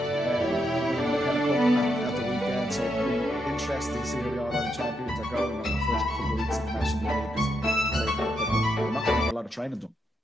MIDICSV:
0, 0, Header, 1, 6, 480
1, 0, Start_track
1, 0, Key_signature, 2, "major"
1, 0, Tempo, 571973
1, 817, Time_signature, 2, 2, 24, 8
1, 1777, Tempo, 594648
1, 4177, Tempo, 567108
1, 7746, End_track
2, 0, Start_track
2, 0, Title_t, "Violin section"
2, 0, Program_c, 0, 48
2, 0, Note_on_c, 0, 78, 57
2, 310, Note_off_c, 0, 78, 0
2, 349, Note_on_c, 0, 79, 59
2, 823, Note_off_c, 0, 79, 0
2, 831, Note_on_c, 0, 78, 55
2, 1289, Note_off_c, 0, 78, 0
2, 1299, Note_on_c, 0, 78, 61
2, 2234, Note_off_c, 0, 78, 0
2, 2241, Note_on_c, 0, 76, 49
2, 2731, Note_off_c, 0, 76, 0
2, 2738, Note_on_c, 0, 74, 46
2, 3528, Note_off_c, 0, 74, 0
2, 3710, Note_on_c, 0, 78, 90
2, 3819, Note_off_c, 0, 78, 0
2, 3831, Note_on_c, 0, 79, 63
2, 3877, Note_off_c, 0, 79, 0
2, 3942, Note_on_c, 0, 81, 65
2, 4006, Note_off_c, 0, 81, 0
2, 4170, Note_on_c, 0, 83, 77
2, 4219, Note_off_c, 0, 83, 0
2, 4295, Note_on_c, 0, 85, 71
2, 4344, Note_off_c, 0, 85, 0
2, 4411, Note_on_c, 0, 86, 73
2, 4479, Note_off_c, 0, 86, 0
2, 4648, Note_on_c, 0, 88, 90
2, 4699, Note_off_c, 0, 88, 0
2, 4767, Note_on_c, 0, 83, 84
2, 5009, Note_off_c, 0, 83, 0
2, 5013, Note_on_c, 0, 85, 74
2, 5132, Note_on_c, 0, 83, 88
2, 5136, Note_off_c, 0, 85, 0
2, 5181, Note_off_c, 0, 83, 0
2, 5264, Note_on_c, 0, 81, 68
2, 5332, Note_off_c, 0, 81, 0
2, 5516, Note_on_c, 0, 79, 69
2, 5560, Note_off_c, 0, 79, 0
2, 5626, Note_on_c, 0, 81, 93
2, 5693, Note_off_c, 0, 81, 0
2, 5864, Note_on_c, 0, 83, 76
2, 5932, Note_off_c, 0, 83, 0
2, 6108, Note_on_c, 0, 85, 96
2, 6176, Note_off_c, 0, 85, 0
2, 6340, Note_on_c, 0, 88, 101
2, 6573, Note_off_c, 0, 88, 0
2, 6586, Note_on_c, 0, 90, 102
2, 6632, Note_off_c, 0, 90, 0
2, 6705, Note_on_c, 0, 85, 94
2, 6773, Note_off_c, 0, 85, 0
2, 6954, Note_on_c, 0, 86, 77
2, 7062, Note_off_c, 0, 86, 0
2, 7071, Note_on_c, 0, 85, 93
2, 7181, Note_off_c, 0, 85, 0
2, 7181, Note_on_c, 0, 83, 85
2, 7249, Note_off_c, 0, 83, 0
2, 7415, Note_on_c, 0, 81, 85
2, 7533, Note_off_c, 0, 81, 0
2, 7535, Note_on_c, 0, 83, 100
2, 7656, Note_off_c, 0, 83, 0
2, 7661, Note_on_c, 0, 86, 86
2, 7729, Note_off_c, 0, 86, 0
2, 7746, End_track
3, 0, Start_track
3, 0, Title_t, "Violin section"
3, 0, Program_c, 1, 48
3, 0, Note_on_c, 1, 74, 56
3, 328, Note_off_c, 1, 74, 0
3, 340, Note_on_c, 1, 73, 61
3, 818, Note_off_c, 1, 73, 0
3, 818, Note_on_c, 1, 74, 63
3, 1761, Note_off_c, 1, 74, 0
3, 1771, Note_on_c, 1, 74, 56
3, 2238, Note_off_c, 1, 74, 0
3, 2248, Note_on_c, 1, 73, 56
3, 2485, Note_on_c, 1, 71, 49
3, 2489, Note_off_c, 1, 73, 0
3, 2732, Note_off_c, 1, 71, 0
3, 2733, Note_on_c, 1, 69, 50
3, 3541, Note_off_c, 1, 69, 0
3, 3942, Note_on_c, 1, 74, 63
3, 3944, Note_on_c, 1, 69, 57
3, 4116, Note_off_c, 1, 74, 0
3, 4117, Note_off_c, 1, 69, 0
3, 4408, Note_on_c, 1, 74, 54
3, 4409, Note_on_c, 1, 71, 57
3, 4592, Note_off_c, 1, 74, 0
3, 4593, Note_off_c, 1, 71, 0
3, 4896, Note_on_c, 1, 69, 60
3, 4896, Note_on_c, 1, 79, 60
3, 5076, Note_off_c, 1, 79, 0
3, 5077, Note_off_c, 1, 69, 0
3, 5372, Note_on_c, 1, 79, 58
3, 5373, Note_on_c, 1, 69, 53
3, 5552, Note_off_c, 1, 79, 0
3, 5553, Note_off_c, 1, 69, 0
3, 5855, Note_on_c, 1, 78, 65
3, 5856, Note_on_c, 1, 69, 71
3, 6033, Note_off_c, 1, 78, 0
3, 6034, Note_off_c, 1, 69, 0
3, 6332, Note_on_c, 1, 69, 59
3, 6332, Note_on_c, 1, 76, 62
3, 6512, Note_off_c, 1, 69, 0
3, 6512, Note_off_c, 1, 76, 0
3, 6810, Note_on_c, 1, 69, 77
3, 6811, Note_on_c, 1, 74, 75
3, 6990, Note_off_c, 1, 69, 0
3, 6991, Note_off_c, 1, 74, 0
3, 7293, Note_on_c, 1, 69, 66
3, 7294, Note_on_c, 1, 74, 64
3, 7473, Note_off_c, 1, 69, 0
3, 7474, Note_off_c, 1, 74, 0
3, 7532, Note_on_c, 1, 69, 78
3, 7536, Note_on_c, 1, 74, 78
3, 7600, Note_off_c, 1, 69, 0
3, 7604, Note_off_c, 1, 74, 0
3, 7746, End_track
4, 0, Start_track
4, 0, Title_t, "Viola section"
4, 0, Program_c, 2, 48
4, 0, Note_on_c, 2, 69, 45
4, 334, Note_off_c, 2, 69, 0
4, 338, Note_on_c, 2, 67, 53
4, 817, Note_off_c, 2, 67, 0
4, 821, Note_on_c, 2, 69, 54
4, 1775, Note_on_c, 2, 71, 55
4, 1779, Note_off_c, 2, 69, 0
4, 1840, Note_off_c, 2, 71, 0
4, 2007, Note_on_c, 2, 71, 59
4, 2072, Note_off_c, 2, 71, 0
4, 2245, Note_on_c, 2, 69, 45
4, 2723, Note_off_c, 2, 69, 0
4, 2733, Note_on_c, 2, 66, 44
4, 3174, Note_off_c, 2, 66, 0
4, 3220, Note_on_c, 2, 66, 49
4, 3449, Note_off_c, 2, 66, 0
4, 3463, Note_on_c, 2, 67, 50
4, 3528, Note_off_c, 2, 67, 0
4, 3935, Note_on_c, 2, 62, 59
4, 3936, Note_on_c, 2, 66, 55
4, 4112, Note_off_c, 2, 62, 0
4, 4113, Note_off_c, 2, 66, 0
4, 4408, Note_on_c, 2, 62, 65
4, 4412, Note_on_c, 2, 67, 65
4, 4592, Note_off_c, 2, 62, 0
4, 4594, Note_off_c, 2, 67, 0
4, 4889, Note_on_c, 2, 64, 65
4, 4890, Note_on_c, 2, 57, 67
4, 5073, Note_off_c, 2, 57, 0
4, 5073, Note_off_c, 2, 64, 0
4, 5372, Note_on_c, 2, 57, 63
4, 5375, Note_on_c, 2, 64, 63
4, 5552, Note_off_c, 2, 57, 0
4, 5554, Note_off_c, 2, 64, 0
4, 5855, Note_on_c, 2, 62, 74
4, 5857, Note_on_c, 2, 57, 71
4, 6033, Note_off_c, 2, 62, 0
4, 6034, Note_off_c, 2, 57, 0
4, 6331, Note_on_c, 2, 57, 71
4, 6336, Note_on_c, 2, 64, 68
4, 6511, Note_off_c, 2, 57, 0
4, 6514, Note_off_c, 2, 64, 0
4, 6812, Note_on_c, 2, 57, 73
4, 6812, Note_on_c, 2, 66, 77
4, 6992, Note_off_c, 2, 57, 0
4, 6992, Note_off_c, 2, 66, 0
4, 7295, Note_on_c, 2, 57, 67
4, 7298, Note_on_c, 2, 66, 72
4, 7474, Note_off_c, 2, 57, 0
4, 7476, Note_off_c, 2, 66, 0
4, 7541, Note_on_c, 2, 59, 60
4, 7541, Note_on_c, 2, 66, 63
4, 7609, Note_off_c, 2, 59, 0
4, 7609, Note_off_c, 2, 66, 0
4, 7746, End_track
5, 0, Start_track
5, 0, Title_t, "Cello section"
5, 0, Program_c, 3, 48
5, 100, Note_on_c, 3, 64, 77
5, 804, Note_off_c, 3, 64, 0
5, 821, Note_on_c, 3, 62, 89
5, 1294, Note_on_c, 3, 59, 89
5, 1297, Note_off_c, 3, 62, 0
5, 1530, Note_off_c, 3, 59, 0
5, 1538, Note_on_c, 3, 57, 73
5, 1778, Note_on_c, 3, 55, 76
5, 1779, Note_off_c, 3, 57, 0
5, 2241, Note_off_c, 3, 55, 0
5, 2248, Note_on_c, 3, 61, 76
5, 2727, Note_on_c, 3, 62, 67
5, 2734, Note_off_c, 3, 61, 0
5, 3220, Note_off_c, 3, 62, 0
5, 3706, Note_on_c, 3, 38, 81
5, 4078, Note_off_c, 3, 38, 0
5, 4170, Note_on_c, 3, 38, 66
5, 4555, Note_off_c, 3, 38, 0
5, 4650, Note_on_c, 3, 37, 77
5, 5035, Note_off_c, 3, 37, 0
5, 5137, Note_on_c, 3, 37, 75
5, 5515, Note_off_c, 3, 37, 0
5, 5608, Note_on_c, 3, 38, 82
5, 5990, Note_off_c, 3, 38, 0
5, 6089, Note_on_c, 3, 37, 82
5, 6471, Note_off_c, 3, 37, 0
5, 6571, Note_on_c, 3, 38, 97
5, 6952, Note_off_c, 3, 38, 0
5, 7053, Note_on_c, 3, 45, 85
5, 7434, Note_off_c, 3, 45, 0
5, 7539, Note_on_c, 3, 38, 78
5, 7746, Note_off_c, 3, 38, 0
5, 7746, End_track
6, 0, Start_track
6, 0, Title_t, "Double bass section"
6, 0, Program_c, 4, 48
6, 0, Note_on_c, 4, 30, 54
6, 333, Note_on_c, 4, 28, 55
6, 336, Note_off_c, 4, 30, 0
6, 805, Note_off_c, 4, 28, 0
6, 817, Note_on_c, 4, 30, 51
6, 1758, Note_off_c, 4, 30, 0
6, 1776, Note_on_c, 4, 31, 51
6, 2246, Note_on_c, 4, 33, 46
6, 2250, Note_off_c, 4, 31, 0
6, 2733, Note_off_c, 4, 33, 0
6, 2733, Note_on_c, 4, 38, 47
6, 3525, Note_off_c, 4, 38, 0
6, 3709, Note_on_c, 4, 38, 68
6, 4079, Note_off_c, 4, 38, 0
6, 4175, Note_on_c, 4, 38, 68
6, 4558, Note_off_c, 4, 38, 0
6, 4654, Note_on_c, 4, 37, 67
6, 5037, Note_off_c, 4, 37, 0
6, 5142, Note_on_c, 4, 37, 76
6, 5518, Note_off_c, 4, 37, 0
6, 5614, Note_on_c, 4, 38, 81
6, 5993, Note_off_c, 4, 38, 0
6, 6090, Note_on_c, 4, 37, 88
6, 6472, Note_off_c, 4, 37, 0
6, 6574, Note_on_c, 4, 38, 73
6, 6954, Note_off_c, 4, 38, 0
6, 7055, Note_on_c, 4, 33, 78
6, 7435, Note_off_c, 4, 33, 0
6, 7541, Note_on_c, 4, 38, 75
6, 7746, Note_off_c, 4, 38, 0
6, 7746, End_track
0, 0, End_of_file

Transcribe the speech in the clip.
uh, winning the McKenna Cup at, at the weekend. So it'll be interesting to see how the All Ireland champions are going over the first couple of weeks of the National League because say they're, they're not going to have a lot of training done.